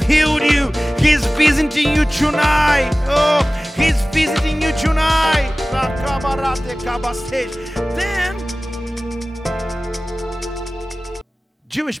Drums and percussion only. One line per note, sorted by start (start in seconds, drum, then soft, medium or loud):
0.02 kick loud
0.02 closed hi-hat medium
0.02 tambourine loud
0.16 closed hi-hat soft
0.26 open hi-hat loud
0.26 tambourine medium
0.40 closed hi-hat soft
0.50 kick loud
0.50 snare loud
0.50 clap loud
0.50 closed hi-hat medium
0.50 tambourine medium
0.64 closed hi-hat soft
0.74 open hi-hat loud
0.74 tambourine medium
0.88 snare soft
0.88 closed hi-hat soft
0.98 kick loud
0.98 closed hi-hat medium
0.98 tambourine medium
1.12 closed hi-hat soft
1.22 kick medium
1.22 open hi-hat loud
1.22 tambourine medium
1.36 clap soft
1.36 closed hi-hat soft
1.46 kick loud
1.46 snare loud
1.46 clap loud
1.46 closed hi-hat medium
1.46 tambourine medium
1.61 closed hi-hat soft
1.71 open hi-hat loud
1.71 tambourine medium
1.85 closed hi-hat soft
1.95 kick loud
1.95 closed hi-hat loud
1.95 tambourine medium
2.09 snare medium
2.09 closed hi-hat soft
2.19 open hi-hat loud
2.19 tambourine medium
2.33 snare soft
2.33 closed hi-hat soft
2.43 kick loud
2.43 snare loud
2.43 clap loud
2.43 closed hi-hat loud
2.43 tambourine medium
2.58 closed hi-hat soft
2.67 open hi-hat loud
2.67 tambourine medium
2.82 snare medium
2.82 closed hi-hat soft
2.92 kick loud
2.92 closed hi-hat medium
2.92 tambourine medium
3.06 closed hi-hat soft
3.16 snare soft
3.16 open hi-hat loud
3.16 tambourine medium
3.30 closed hi-hat soft
3.40 kick loud
3.40 snare loud
3.40 clap loud
3.40 closed hi-hat medium
3.40 tambourine medium
3.54 closed hi-hat soft
3.64 open hi-hat loud
3.64 tambourine medium
3.79 closed hi-hat soft
3.89 kick loud
3.89 closed hi-hat loud
3.89 tambourine loud
4.03 closed hi-hat soft
4.13 open hi-hat loud
4.13 tambourine medium
4.27 closed hi-hat soft
4.37 kick loud
4.37 snare loud
4.37 clap loud
4.37 closed hi-hat loud
4.37 tambourine medium
4.51 closed hi-hat soft
4.61 open hi-hat loud
4.61 tambourine medium
4.75 snare soft
4.75 closed hi-hat soft
4.86 kick loud
4.86 closed hi-hat loud
4.86 tambourine medium
4.99 closed hi-hat soft
5.10 kick medium
5.10 open hi-hat loud
5.10 tambourine medium
5.23 clap soft
5.23 closed hi-hat soft
5.34 kick loud
5.34 snare medium
5.34 clap loud
5.34 closed hi-hat medium
5.34 tambourine medium
5.48 closed hi-hat soft
5.58 snare loud
5.58 open hi-hat loud
5.58 tambourine medium
5.72 closed hi-hat soft
5.83 shaker soft
5.96 shaker soft
6.07 shaker medium
6.21 shaker soft
6.31 shaker soft
6.45 shaker soft
6.55 shaker medium
6.69 shaker soft
6.79 shaker soft
6.93 shaker soft
7.04 shaker medium
7.17 shaker soft
7.28 shaker soft
7.42 shaker soft
7.52 shaker medium
7.66 shaker soft
7.76 shaker soft
7.90 shaker soft
8.00 shaker medium
8.14 shaker soft
8.25 shaker soft
8.38 shaker soft
8.49 shaker medium
8.63 shaker soft
8.73 shaker soft
8.87 shaker soft
8.97 shaker medium
9.11 shaker soft
9.21 shaker soft
9.35 shaker soft
9.45 shaker medium
9.59 shaker soft
9.70 shaker soft
9.84 shaker soft
9.94 shaker medium
10.08 shaker soft
10.18 shaker soft
10.32 shaker soft
10.42 shaker medium
10.56 shaker soft
10.66 shaker soft
10.80 shaker soft
10.91 shaker medium
11.05 shaker soft
11.15 shaker soft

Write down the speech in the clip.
healed you. He's visiting you tonight. Oh, He's visiting you tonight. Then, Jewish